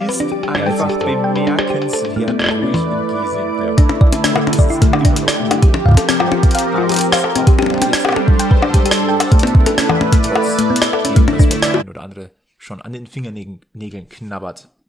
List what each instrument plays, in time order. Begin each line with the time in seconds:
Already playing: analog synth pad C4 G4, synth texture D5
0.09 analog synth pad G3, synth arpeggio sound B4, closed hi-hat
0.20 synth arpeggio sound D4, closed hi-hat
0.32 analog synth pad D4 A4, synth arpeggio sound G4
0.43 synth arpeggio sound G4, closed hi-hat
0.55 cross-stick, closed hi-hat
0.66 synth arpeggio sound G5, closed hi-hat
0.76 analog synth pad C5
0.89 synth arpeggio sound G4, closed hi-hat
1.01 synth arpeggio sound A4, closed hi-hat
1.24 synth arpeggio sound G5
1.36 synth arpeggio sound B4, closed hi-hat
1.47 synth arpeggio sound D4, closed hi-hat
1.59 synth arpeggio sound G4, cross-stick, closed hi-hat
1.70 synth arpeggio sound G4
1.82 closed hi-hat
1.93 analog synth pad A3, synth arpeggio sound A4, closed hi-hat
2.05 analog synth pad E4, closed hi-hat
2.16 synth arpeggio sound A3
2.28 synth arpeggio sound B3, analog synth pad D5, closed hi-hat
2.39 cross-stick, closed hi-hat
2.42 analog synth pad B4, cross-stick
2.44 cross-stick
2.46 cross-stick
2.49 synth arpeggio sound A4, cross-stick, closed hi-hat
2.63 synth arpeggio sound C#4
2.74 synth arpeggio sound E3, closed hi-hat
3.78 analog synth pad D3, synth arpeggio sound D4, kick, closed hi-hat
3.89 high tom
4.01 synth arpeggio sound D5, kick
4.12 closed hi-hat, high tom
4.24 synth arpeggio sound D4, cross-stick, closed hi-hat
4.31 analog synth pad G4
4.36 synth arpeggio sound E4, high bongo
4.47 high tom
4.53 closed hi-hat
4.59 synth arpeggio sound D5, kick
4.70 synth arpeggio sound E4
4.82 synth arpeggio sound A3, kick, closed hi-hat
4.93 synth arpeggio sound D4, high bongo
5.05 synth arpeggio sound D4, kick, closed hi-hat
5.16 closed hi-hat
5.28 synth arpeggio sound D5, cross-stick
5.51 synth arpeggio sound D4, closed hi-hat, high bongo
5.62 analog synth pad F3, synth arpeggio sound G4, kick, closed hi-hat
5.74 high tom
5.86 analog synth pad C4, synth arpeggio sound F5, kick
5.88 kick
5.91 kick
5.94 synth arpeggio sound A4, analog synth pad A#4, kick, closed hi-hat, high tom
6.09 synth arpeggio sound C4, cross-stick, closed hi-hat
6.20 synth arpeggio sound F4, high bongo
6.32 synth arpeggio sound F4, high tom
6.43 kick, closed hi-hat
6.51 closed hi-hat
6.55 synth arpeggio sound F5, closed hi-hat
6.59 closed hi-hat
6.78 synth arpeggio sound F4
6.89 synth arpeggio sound G4, closed hi-hat
6.92 closed hi-hat
6.94 closed hi-hat
6.96 closed hi-hat
6.99 closed hi-hat
7.01 closed hi-hat
7.12 synth arpeggio sound F5, cross-stick, high bongo
7.24 synth arpeggio sound A4, high bongo
7.36 synth arpeggio sound C4, closed hi-hat
7.47 analog synth pad G3, synth arpeggio sound G4, kick, closed hi-hat
7.56 analog synth pad D4, synth arpeggio sound G4, high tom
7.62 high tom
7.66 high tom
7.70 high tom
7.74 high tom
7.78 closed hi-hat, high tom
7.82 synth arpeggio sound G5, high tom
7.93 analog synth pad A4, cross-stick, closed hi-hat
8.05 synth arpeggio sound G4, high bongo
8.09 high bongo
8.12 synth arpeggio sound A4, high tom, high bongo
8.20 analog synth pad C5
8.28 kick
8.39 synth arpeggio sound G5, closed hi-hat
8.51 synth arpeggio sound B4, kick
8.62 synth arpeggio sound D4, high bongo
8.74 synth arpeggio sound G4, kick, closed hi-hat
8.86 synth arpeggio sound G4, closed hi-hat
8.91 cross-stick
9.09 synth arpeggio sound G5
9.20 closed hi-hat, high bongo
9.32 analog synth pad A3, synth arpeggio sound A3, kick, closed hi-hat
9.39 synth arpeggio sound B3, analog synth pad E4, closed hi-hat, high tom
9.45 analog synth pad B4, closed hi-hat
9.55 kick
9.66 synth arpeggio sound A4, closed hi-hat, high tom
9.78 synth arpeggio sound C#4, cross-stick, closed hi-hat
9.89 synth arpeggio sound E3, high bongo
10.01 synth arpeggio sound A3, high tom
10.06 analog synth pad D5
10.12 synth arpeggio sound A3, kick, closed hi-hat
10.24 closed hi-hat
10.36 synth arpeggio sound A4, high bongo
10.59 synth arpeggio sound A3, closed hi-hat
10.70 synth arpeggio sound B3
10.76 closed hi-hat
10.82 cross-stick, high bongo
10.93 synth arpeggio sound A4, high bongo
11.05 synth arpeggio sound C#4, closed hi-hat
11.16 analog synth pad D3, synth arpeggio sound A3, kick, closed hi-hat
11.28 synth arpeggio sound D4, high tom
11.39 synth arpeggio sound D4, kick
11.51 closed hi-hat
11.62 synth arpeggio sound D5, cross-stick, closed hi-hat
11.74 analog synth pad G4, high bongo